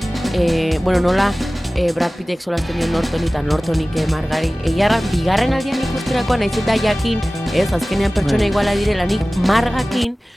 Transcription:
Already playing: string section E3 D4 G4 F#5
0.01 fingered electric bass G1, reed electric piano A3, closed hi-hat
0.14 reed electric piano B3, snare
0.24 fingered electric bass A1, reed electric piano G3, snare, closed hi-hat
0.38 reed electric piano G3, kick
0.48 fingered electric bass E1, snare, closed hi-hat
0.71 fingered electric bass E1, kick, closed hi-hat
0.94 reed electric piano B3, kick, closed hi-hat
1.07 reed electric piano B3, snare
1.18 snare, open hi-hat
1.31 reed electric piano E3, snare
1.40 reed electric piano D4, snare, closed hi-hat
1.54 snare
1.64 fingered electric bass B1, closed hi-hat
1.76 kick
1.88 closed hi-hat
2.00 muted fingered electric bass stroke, snare
2.57 fingered electric bass E1, reed electric piano E3, string section E3 D4 F#4 G4, kick, closed hi-hat, crash
2.81 reed electric piano A3, snare, closed hi-hat
2.93 reed electric piano G3, snare
3.04 snare, closed hi-hat
3.17 snare
3.26 kick, closed hi-hat
3.50 reed electric piano E3, kick, closed hi-hat
3.63 reed electric piano E3, closed hi-hat
3.74 fingered electric bass G1, kick, closed hi-hat
3.96 fingered electric bass A1, snare, closed hi-hat
4.09 kick, closed hi-hat
4.21 fingered electric bass E1
4.32 snare, closed hi-hat
4.43 fingered electric bass E1, kick, closed hi-hat
4.67 reed electric piano E4, kick, closed hi-hat
4.79 snare
4.90 reed electric piano E3, snare, open hi-hat
5.03 snare
5.13 reed electric piano D3, kick, closed hi-hat
5.36 fingered electric bass B1, reed electric piano E3, closed hi-hat
5.48 reed electric piano E3, kick
5.60 closed hi-hat
5.72 muted fingered electric bass stroke, snare
5.83 fingered electric bass E1, reed electric piano E3, snare, closed hi-hat
5.95 reed electric piano E3, snare
6.06 fingered electric bass B1, reed electric piano D3, snare, closed hi-hat
6.18 reed electric piano G3, snare
6.28 fingered electric bass E1, reed electric piano E3, kick, closed hi-hat
6.53 reed electric piano A3, snare, closed hi-hat
6.65 reed electric piano G3, snare
6.76 snare, closed hi-hat
6.88 snare
6.99 kick, closed hi-hat
7.23 reed electric piano E3, kick, closed hi-hat
7.34 reed electric piano E3, closed hi-hat
7.46 fingered electric bass G1, snare, open hi-hat
7.58 snare
7.69 fingered electric bass A1, kick, closed hi-hat
7.81 snare, open hi-hat
7.92 fingered electric bass E1, snare
8.05 kick, closed hi-hat
8.16 fingered electric bass E1, kick, closed hi-hat
8.39 reed electric piano E4, kick, closed hi-hat
8.51 snare
8.62 reed electric piano E3, snare, open hi-hat
8.74 snare
8.85 reed electric piano D3, kick, closed hi-hat
9.09 fingered electric bass B1, reed electric piano E3, closed hi-hat
9.21 reed electric piano E3, kick
9.32 fingered electric bass E1, closed hi-hat
9.44 snare
9.55 reed electric piano E3, closed hi-hat
9.67 reed electric piano E3
9.78 fingered electric bass B1, reed electric piano D3, closed hi-hat
9.91 reed electric piano G3, snare
10.01 closed hi-hat

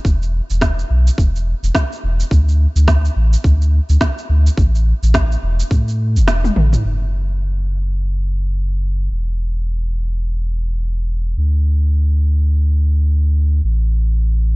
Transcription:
0.05 sub bass E1, kick, cabasa
0.22 cabasa
0.50 sub bass E1, cabasa
0.61 kick, snare, cabasa
0.79 cabasa
0.90 sub bass B1
1.07 cabasa
1.18 sub bass E1, kick, cabasa
1.36 cabasa
1.63 sub bass E1, cabasa
1.75 kick, snare, cabasa
1.92 cabasa
2.04 sub bass E1
2.20 cabasa
2.31 sub bass D2, kick, cabasa
2.49 cabasa
2.76 sub bass D2, cabasa
2.88 kick, snare, cabasa
3.05 cabasa
3.16 sub bass A1
3.33 cabasa
3.44 sub bass D2, kick, cabasa
3.62 cabasa
3.89 sub bass D2, cabasa
4.01 kick, snare, cabasa
4.18 cabasa
4.29 sub bass D2
4.47 cabasa
4.57 sub bass A1, kick, cabasa
4.75 cabasa
5.03 sub bass A1, cabasa
5.14 kick, snare, cabasa
5.32 cabasa
5.43 sub bass E1
5.60 cabasa
5.71 sub bass A2, kick, cabasa
5.88 cabasa
6.16 sub bass E1, cabasa
6.28 snare, cabasa
6.44 high tom, cabasa
6.56 sub bass A1, mid tom
6.73 mid tom, cabasa
6.85 sub bass F#1
9.11 sub bass E1
11.37 sub bass D2
13.64 sub bass A1

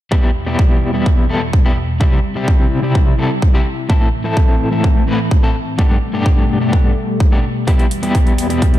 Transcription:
0.11 analog synth pad E2 B2 G3, clean electric guitar G3 B3 E4 G4, kick
0.47 clean electric guitar G3 B3 E4 G4
0.59 kick
0.94 clean electric guitar G3 B3 E4 G4
1.06 kick
1.29 clean electric guitar G3 B3 E4 A4
1.53 kick
1.65 clean electric guitar G3 B3 E4 G4
2.00 clean electric guitar C3 G3 C4 E4 G4, analog synth pad C3 G3 E4, kick
2.35 clean electric guitar C3 G3 C4 E4 G4
2.48 kick
2.83 clean electric guitar C3 G3 C4 E4 G4
2.95 kick
3.18 clean electric guitar C3 G3 C4 E4 A4
3.42 kick
3.53 clean electric guitar C3 G3 C4 E4 G4
3.89 clean electric guitar A2 A3 C4 E4 A4, analog synth pad A2 E3 C4, kick
4.24 clean electric guitar A2 A3 C4 E4 A4
4.37 kick
4.72 clean electric guitar A2 A3 C4 E4 A4
4.84 kick
5.07 clean electric guitar A2 A3 C4 E4 B4
5.31 kick
5.42 clean electric guitar A2 A3 C4 E4 A4
5.78 clean electric guitar G2 A3 B3 D4 G4, analog synth pad B2 G3 A3, kick
6.13 clean electric guitar G2 A3 B3 D4 G4
6.26 kick
6.61 clean electric guitar A3 B3 D4 G4
6.73 kick
7.20 kick
7.31 clean electric guitar G2 A3 B3 D4 G4
7.67 analog synth pad E2 B2, clean electric guitar G3 B3 E4 G4, kick, closed hi-hat
7.79 closed hi-hat
7.91 closed hi-hat
8.03 clean electric guitar G3 B3 E4 G4, closed hi-hat
8.15 kick, closed hi-hat
8.27 closed hi-hat
8.38 closed hi-hat
8.50 clean electric guitar G3 B3 E4 G4, closed hi-hat
8.62 kick, closed hi-hat
8.74 closed hi-hat

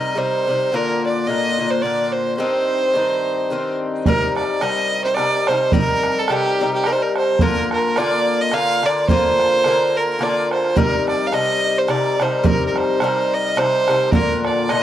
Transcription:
Already playing: bouzouki C3 G3 D#4 A#4, fiddle D#5
0.15 bouzouki C3 G3 D#4 A#4, fiddle C5
0.47 bouzouki C3 G3 D#4 A#4
0.72 bouzouki A#2 D3 A#3 F4, fiddle A#4
1.06 fiddle D5
1.27 bouzouki A#2 D3 A#3 F4, fiddle D#5
1.58 bouzouki A#2 D3 A#3 F4
1.70 fiddle C5
1.82 bouzouki A#2 D3 A#3 F4, fiddle D5
2.04 fiddle D5
2.12 fiddle C5
2.37 bouzouki G2 D#3 C4 D#4, fiddle C5
2.94 bouzouki G2 D#3 C4 D#4
3.50 bouzouki G2 D#3 C4 D#4
4.06 bouzouki C3 G3 D#4 A#4, fiddle A#4, bodhran
4.36 fiddle D5, bodhran
4.61 bouzouki C3 G3 D#4 A#4, fiddle D#5, bodhran
5.05 fiddle C5
5.15 bouzouki C3 G3, fiddle D5, bodhran
5.19 bouzouki D#4 A#4
5.47 bouzouki C3 G3 D#4 A#4, fiddle C5, bodhran
5.72 bouzouki C3 G3 D#4 A#4, fiddle A#4, bodhran
6.03 bodhran
6.19 fiddle A4
6.28 bouzouki C3 G3 D#4, fiddle G4, bodhran
6.32 bouzouki A#4
6.61 bouzouki C3 G3 D#4 A#4
6.74 fiddle G4
6.84 bouzouki C3 G3, fiddle A#4, bodhran
6.88 bouzouki D#4 A#4
6.92 fiddle C5
7.02 fiddle A#4
7.16 fiddle C5, bodhran
7.39 bouzouki D3 A#3 F4 A#4, fiddle A#4, bodhran
7.71 fiddle A#4, bodhran
7.96 bouzouki D3 A#3 F4 A#4, fiddle D5, bodhran
8.41 fiddle D#5
8.52 bouzouki D3 A#3 F4 A#4, fiddle F5, bodhran
8.83 bouzouki D3 A#3 F4 A#4, fiddle D5, bodhran
9.09 bouzouki D3 A#3 F4 A#4, fiddle C5, bodhran
9.40 bodhran
9.64 bouzouki D3 A#3 F4 A#4, bodhran
9.97 fiddle A#4
10.19 bouzouki D3 A#3 F4 A#4, fiddle D5, bodhran
10.51 fiddle C5, bodhran
10.64 bodhran
10.76 bouzouki C3 G3 D#4 A#4, fiddle A#4, bodhran
11.08 fiddle D5, bodhran
11.27 fiddle F5
11.32 bouzouki C3 G3 D#4 A#4, fiddle D#5, bodhran
11.78 fiddle C5
11.88 bouzouki C3 G3 D#4 A#4, fiddle D5, bodhran
12.19 bouzouki C3 G3 D#4 A#4, fiddle C5, bodhran
12.44 bouzouki C3 G3 D#4 A#4, fiddle A#4, bodhran
12.67 fiddle A#4
12.76 fiddle C5, bodhran
13.00 bouzouki C3 G3 D#4 A#4, bodhran
13.34 fiddle D#5
13.56 bouzouki C3 G3 D#4 A#4, fiddle C5, bodhran
13.88 bouzouki C3 G3 D#4 A#4, bodhran
14.12 bouzouki A#2 D3 A#3 F4, fiddle A#4, bodhran
14.45 fiddle D5, bodhran
14.69 bouzouki A#2 D3 A#3 F4, fiddle D#5, bodhran

